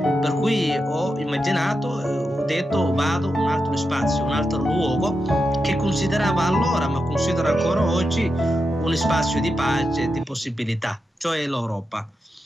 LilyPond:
<<
  \new Staff \with { instrumentName = "Grand piano" } { \time 4/4 \key fis \minor \tempo 4 = 95 << { fis''4 fis''4 gis''4 cis''8 d''8 | e''4 a''4 gis''4 fis''4 | gis''4. a''8 b''4 cis''8 d''8~ | d''4 e''4 a''4 gis''4 | } \\ { a'2 eis''2 | a'2 d''2 | cis''2 gis''4. b'8~ | b'4. r8 e''2 | } >> }
  \new Staff \with { instrumentName = "Grand piano" } { \clef bass \time 4/4 \key fis \minor cis8 a8 cis'8 a8 cis8 gis8 eis'8 gis'8 | fis,8 cis8 a8 cis'8 d,8 a,8 d8 fis8 | cis,8 gis,8 cis8 fis8 e,8 b,8 e8 gis8 | e,8 b,8 e8 b8 d,8 a,8 d8 e8 | }
>>